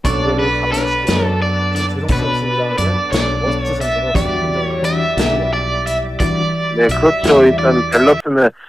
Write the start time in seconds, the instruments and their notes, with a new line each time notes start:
0.04 fretless electric bass B1, clean electric guitar B3 D4 A4 C#5, tonewheel organ B3 D4 A4 D5, grand piano D4 A4 C#6, overdriven electric guitar D5, kick, closed hi-hat
0.39 overdriven electric guitar B4
0.72 clean electric guitar B3 D4 A4 C#5, overdriven electric guitar B4, snare, closed hi-hat
1.07 fretless electric bass F#2, clean electric guitar D4 A4 C#5, snare, closed hi-hat
1.25 overdriven electric guitar A4
1.42 overdriven electric guitar D5
1.76 overdriven electric guitar D5, snare, closed hi-hat
2.08 fretless electric bass B2, clean electric guitar B3 D4 A4 C#5, kick, closed hi-hat
2.12 overdriven electric guitar B4
2.78 fretless electric bass F#2, overdriven electric guitar D5, closed hi-hat
3.12 fretless electric bass B1, clean electric guitar D4 A4 C#5, overdriven electric guitar D5, snare, closed hi-hat
3.47 clean electric guitar B3 D4 A4 C#5
3.62 overdriven electric guitar C#5
3.81 overdriven electric guitar E5, closed hi-hat
4.14 fretless electric bass E2, clean electric guitar E3 G3 D4 F#4, tonewheel organ G3 E4 D5, grand piano F#4 G4 D5, overdriven electric guitar D5, kick, closed hi-hat
4.65 overdriven electric guitar C#5
4.82 clean electric guitar E3 G3 D4 F#4, overdriven electric guitar E5, closed hi-hat
5.17 fretless electric bass B1, clean electric guitar G3 D4 F#4, snare, closed hi-hat
5.53 overdriven electric guitar D5
5.87 overdriven electric guitar E5, closed hi-hat
6.20 clean electric guitar E3 G3 D4 F#4, fretless electric bass E3, overdriven electric guitar D5, kick, closed hi-hat
6.89 fretless electric bass B1, overdriven electric guitar E5, closed hi-hat
7.23 fretless electric bass E2, clean electric guitar G3 D4 F#4, snare, closed hi-hat
7.57 clean electric guitar E3 G3 D4 F#4, overdriven electric guitar D5
7.92 overdriven electric guitar E5, closed hi-hat